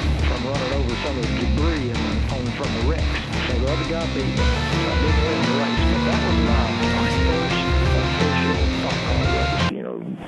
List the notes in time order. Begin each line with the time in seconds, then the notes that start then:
0.01 D1, kick, ride
0.06 D2 A2
0.18 D1 D2, kick, ride
0.22 A2 D3
0.37 D2 A2, ride
0.53 A1 D2 A2, snare, ride
0.57 D3
0.71 D2 A2, kick, ride
0.89 G1 G2 D3 G3, ride
1.06 D2 G2 D3, ride
1.23 C2 C3 G3 C4, snare, ride
1.41 C2 C3 G3, kick, ride
1.58 D1 D2 A2 D3, kick, ride
1.76 D2 A2, ride
1.92 D1 D2 A2 D3, snare, ride
2.11 D2 A2, kick, ride
2.29 F#1 D2 A2, ride
2.46 A1 D2 A2, ride
2.63 F#1 D2 A2 D3, snare, ride
2.80 D1 D2 A2, kick, ride
2.98 D1 D2 A2 D3, kick, ride
3.15 D2 A2, ride
3.32 D1 D2 A2, snare, ride
3.36 D3
3.50 D2 A2, kick, ride
3.67 C2 C3 G3 C4, ride
3.84 G1 C3 G3, ride
4.01 C2 C3 G3 C4, ride
4.19 B1 C3 G3, ride
4.37 A#1 A#2 F3 A#3 B4, kick, open hi-hat, crash
4.54 D2 F3 A#3 A4, open hi-hat
4.71 D2 A#2 F3 A#3 E4, snare, open hi-hat
4.89 F2 A#2 F3 A#3 B4, kick, open hi-hat
5.06 F2 A#2 F3 A#3 A4, kick, open hi-hat
5.24 G2 A#2 F3 A#3 E4, snare, open hi-hat
5.40 A#2 F3 A#4 B4, snare, open hi-hat
5.45 A#3
5.58 F3 A#3 A4, open hi-hat
5.77 A#1 A#2 F3 A#3 E4, kick, open hi-hat
5.94 D2 F3 A#3 B4, open hi-hat
6.12 D2 A#2 F3 A#3 A4, snare, open hi-hat
6.29 F2 F3 A#3 E4, kick, open hi-hat
6.33 A#2
6.45 F2 A#2 A3 F4, kick, open hi-hat
6.49 F3 A#3
6.64 G2 A#2 F3 A#3, snare, open hi-hat
6.80 E1 A#2 F3 A#3 A#4, snare, open hi-hat
6.97 A#3 A#4, open hi-hat
7.01 F3
7.13 F1 F2 C3 F3, kick, open hi-hat
7.31 A1 C3 F3 G4, open hi-hat
7.48 A1 F2 C3 F4, snare, open hi-hat
7.52 F3
7.67 C2 F2 C3 F3, kick, open hi-hat
7.81 F2 F#4
7.85 C2 C3 F3 G4, kick, open hi-hat
8.01 D2 F2 C3 F3 F4, snare, open hi-hat
8.18 F2 C3 F3 C4 A4, snare, open hi-hat
8.34 C3 F3, open hi-hat
8.53 F1 F2 C3 F3, kick, open hi-hat
8.71 A1 C3 F3, open hi-hat
8.87 F2 C3, snare, open hi-hat
8.91 A1 F3
9.06 C2 F2 C3 F3, kick, open hi-hat
9.15 kick
9.21 C2 F2 E5, kick, open hi-hat
9.25 C3 F3 F5
9.41 D2 F2 C3 F3, open hi-hat
9.57 F2 C3 F3 C5, snare, open hi-hat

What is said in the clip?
from running over some of the debris in the, on, from the wrecks. So the other guy beat me. So I didn't win the race, but that was my first official stock car race, you know,